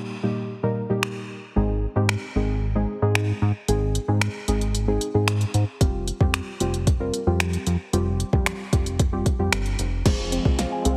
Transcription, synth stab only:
Already playing: A#2 G3 A#3 D#4 G4
0.23 A#2 G3 A#3 D#4 G4
0.63 A#2 G3 A#3 D#4 A#4
0.90 A#2 G3 A#3 D#4 G4
1.56 G#3 C4 D#4 G#4
1.96 G#3 C4 D#4 G4
2.36 G#3 C4 D#4 G#4
2.75 G#3 C4 D#4 G#4
3.02 G#3 C4 D#4 G#4
3.68 G#3 C4 D#4 G#4
4.08 G#3 C4 D#4 G#4
4.48 G#3 C4 D#4 G#4
4.88 G#3 C4 D#4 G#4
5.14 G#3 C4 D#4 G#4
5.81 G3 C4 F4 G4
6.20 G3 C4 F4 G4
6.60 G3 C4 F4 G4
7.00 G3 C4 F4 A#4
7.27 G3 C4 F4 G4
7.93 G3 C4 F4 G4
8.33 G3 C4 F4 G4
8.73 G3 C4 F4 G4
9.12 G3 C4 F4 G4
9.39 G3 C4 F4 G4
10.05 G#3 C4 F4 G#4
10.45 G#3 C4 F4 G#4
10.85 G#3 C4 F4 G#4

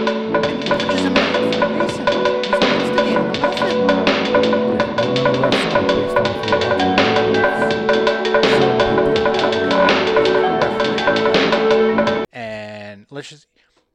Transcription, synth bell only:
6.25 F#4
6.43 A4
6.61 F#4
6.80 F#5
6.98 F#4
7.16 F#4
7.34 F#4
7.53 F#4
7.71 F#4
7.89 F#4
8.07 F#4
8.25 A4
8.43 F#4
8.62 F#5
8.80 F#4
8.98 F#4
9.16 F#4
9.34 F#4
9.53 F#4
9.71 F#4
9.89 F#4
10.07 A4
10.25 F#4
10.43 F#5
10.62 F#4
10.80 F#4
10.98 F#4
11.16 F#4
11.34 F#4
11.52 F#4
11.71 F#4
11.89 A4
12.07 F#4

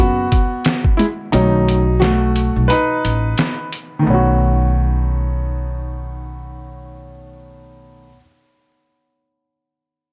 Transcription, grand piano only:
Already playing: B3 F#4
0.97 G#3 E4
1.32 D#3 F#3 A3 C#4 D#4
2.00 A3 F#4
2.68 D#4 B4
3.99 D#3 A3
4.07 B3 C#4
4.14 F#4

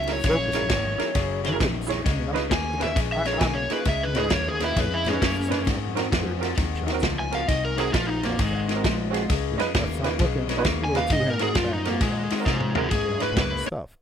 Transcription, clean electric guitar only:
0.09 F#2 D#3
0.24 F#2 C#3
0.53 F#2 C#3
0.69 F#2 D#3
0.98 F#2 D#3
1.15 F#2 C#3
1.44 F#2 C#3
1.60 F#2 D#3
1.89 F#2 D#3
2.04 C#3 G#3
2.35 C#3 G#3
2.50 C#3 A#3
2.80 C#3 A#3
2.95 C#3 G#3
3.26 C#3 G#3
3.41 C#3 A#3
3.71 C#3 A#3
3.86 C#3 G#3
4.15 C#3 G#3
4.30 C#3 A#3
4.60 C#3 A#3
4.77 C#3 G#3
5.07 C#3 G#3
5.21 C#3 A#3
5.50 C#3 A#3
5.66 G#2 D#3
5.96 G#2 D#3
6.11 G#2 F3
6.42 G#2 F3
6.57 G#2 D#3
6.87 G#2 D#3
7.02 G#2 F3
7.32 G#2 F3
7.48 G#2 D#3
7.77 G#2 D#3
7.93 G#2 F3
8.22 G#2 F3
8.39 G#2 D#3
8.69 G#2 D#3
8.84 G#2 F3
9.14 G#2 F3
9.29 C#3 G#3
9.59 C#3 G#3
9.75 C#3 A#3
10.05 C#3 A#3
10.21 C#3 G#3
10.50 C#3 G#3
10.66 C#3 A#3
10.95 C#3 A#3
11.11 G#2 D#3
11.40 G#2 D#3
11.56 G#2 F3
11.85 G#2 F3
12.02 G#2 D#3
12.31 G#2 D#3
12.47 G#2 F3
12.77 G#2 F3
12.93 C#3 G#3
13.21 C#3 G#3
13.36 C#3 A#3

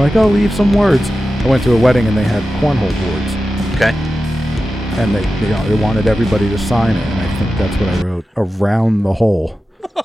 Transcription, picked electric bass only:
Already playing: F#1
0.73 C1
1.40 C#1
2.24 C1
2.90 C1
3.74 D#1
4.58 C1
5.24 F#1
6.07 C1
6.75 C#1
6.91 F1
7.08 C1
7.42 A#1
7.59 C1
7.91 G1

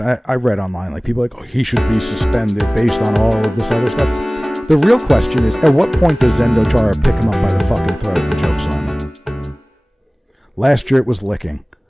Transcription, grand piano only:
1.76 A3 C#4 D4 F#4
2.20 A3 C#4 D4 F#4
2.60 G3 B3 E4 G4
2.88 G3 B3 E4 G4
3.32 G3 B3 E4 G4
3.59 G3 B3 E4 G4
3.71 A3 C#4 D4 F#4
3.98 A3 C#4 D4 F#4
4.42 A3 C#4 D4 F#4
4.82 A3 C#4 D4 F#4
5.10 F#3 B3 D4 F#4
5.54 F#3 B3 D4 F#4
5.81 F#3 B3 D4 F#4
6.21 A3 C#4 D4 F#4
6.65 A3 C#4 D4 F#4
7.04 G3 B3 E4 G4
7.32 E3 B3 E4 G4
7.76 G3 B3 E4 G4
8.04 G3 B3 E4 G4
8.15 A3 C#4 D4 F#4
8.43 A3 C#4 D4 F#4
8.87 A3 C#4 D4 F#4
9.26 A3 C#4 D4 F#4

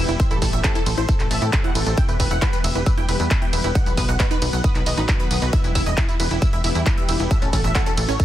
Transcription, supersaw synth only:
0.09 E4
0.20 E5
0.31 A4
0.42 A4
0.53 E5
0.64 A4
0.75 A4
0.87 A4
0.98 C5
1.09 A4
1.20 A4
1.31 E5
1.42 A4
1.64 F#5
1.75 A4
1.86 A4
1.98 G5
2.09 B4
2.20 B4
2.31 F#5
2.42 B4
2.53 B4
2.64 E5
2.75 B4
2.87 B4
2.98 G5
3.09 B4
3.20 B4
3.31 B4
3.42 G5
3.53 B4
3.64 B4
3.75 F#5
3.87 B4
3.98 B4
4.09 F#5
4.20 B4
4.31 B4
4.42 B4
4.53 F#5
4.64 B4
4.75 B4
4.87 D#5
4.98 B4
5.09 B4
5.20 B4
5.31 B4
5.42 B4
5.53 E5
5.64 E4
5.75 E4
5.86 D#5
5.98 E4
6.09 E4
6.20 B4
6.31 E4
6.42 E4
6.53 E5
6.64 E4
6.75 E4
6.86 E4
6.98 E5
7.09 E4
7.20 E4
7.31 E5
7.42 A4
7.53 A4
7.64 E5
7.75 A4
7.86 A4
7.98 A4
8.09 C#5
8.20 A4

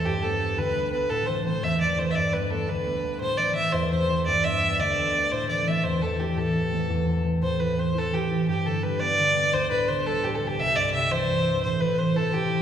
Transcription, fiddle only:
0.05 G4
0.22 A4
0.58 B4
0.92 B4
1.09 A4
1.26 C5
1.44 C5
1.64 E5
1.81 D5
1.98 C5
2.11 E5
2.15 D5
2.33 B4
2.46 A4 B4
2.69 B4
3.21 C5
3.37 D5
3.55 E5
3.72 C5
3.90 C5
4.26 D5
4.44 E5
4.80 D5
5.32 C5
5.49 D5
5.68 E5
5.84 C5
6.02 A4
6.19 G4
6.38 A4
7.42 C5
7.60 B4
7.79 C5
7.98 A4
8.14 G4
8.48 G4
8.66 A4
8.83 B4
9.00 D5
9.53 C5
9.71 B4
9.88 C5
10.06 A4
10.24 G4
10.35 A4
10.47 G4
10.59 E5
10.76 D5
10.94 E5
11.12 C5
11.63 C5
11.80 B4
11.98 C5
12.16 A4
12.33 G4

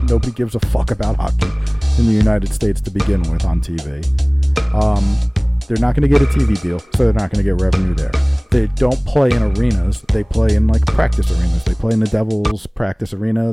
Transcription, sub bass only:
Already playing: C2
0.63 A#1
1.03 G#1
1.27 A#1
1.42 G#1
1.81 C#2
2.21 F#1
2.61 F#1
3.00 A#1
3.25 G#1
3.40 A#1
4.04 C2
4.18 C#2
4.58 A#1
5.37 A#1
5.77 G#1
6.01 A#1
6.16 C2
6.95 A#1
7.35 G#1
7.59 A#1
7.74 G#1
8.14 C#2
8.52 F#1
8.92 F#1
9.31 A#1
9.57 G#1
9.71 A#1
10.35 C2
10.50 C#2
10.88 A#1

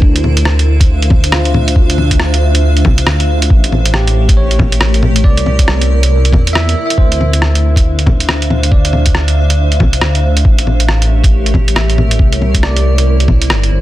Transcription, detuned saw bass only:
0.02 D2
2.20 D2
2.85 C2
3.07 D2
3.50 A1
5.24 C2
5.67 C2
6.33 E2
6.98 D2
9.15 D2
9.80 C2
10.02 D2
10.45 A1
12.19 C2
12.63 C2
13.50 G1
13.72 G1

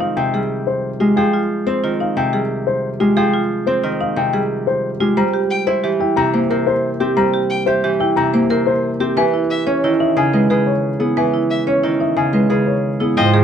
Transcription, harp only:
Already playing: C3 D#3 F3 G3 G#3 C4
0.17 C3
0.34 G3
1.00 G#3
1.17 F3
1.67 C4
1.84 D#3
2.17 C3
2.33 G3
3.00 G#3
3.16 F3
3.67 C4
3.83 D#3
4.16 C3
4.33 G3
5.00 G#3
5.17 G3
5.67 E4
5.84 E3
6.17 C3
6.34 A#3
6.51 C3
7.00 C4
7.17 G3
7.67 G4
7.84 E3
8.17 C3
8.33 A#3
8.50 C3
9.00 C4
9.17 E3
9.67 C#4
9.84 D#3
10.17 C#3
10.33 G#3
10.50 C#3
11.00 B3
11.17 E3
11.67 C#4
11.83 D#3
12.16 C#3
12.33 G#3
12.50 C#3
13.00 B3
13.17 F3
13.34 D#3

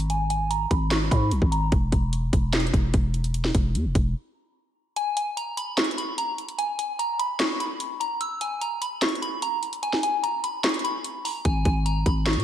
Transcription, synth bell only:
0.10 G#5
0.30 G#5
0.51 A#5
0.71 B5
0.91 C#6
1.11 B5
1.52 A#5
4.96 G#5
5.17 G#5
5.37 A#5
5.57 B5
5.78 C#6
5.98 B5
6.18 A#5
6.58 G#5
6.79 G#5
6.99 A#5
7.19 B5
7.40 C#6
7.60 B5
8.00 A#5
8.21 E6
8.41 G#5
8.61 A#5
8.82 B5
9.02 C#6
9.22 B5
9.42 A#5
9.83 G#5
10.03 G#5
10.23 A#5
10.44 B5
10.64 C#6
10.84 B5
11.25 A#5
11.45 G#5
11.65 G#5
11.86 A#5
12.06 B5
12.26 C#6

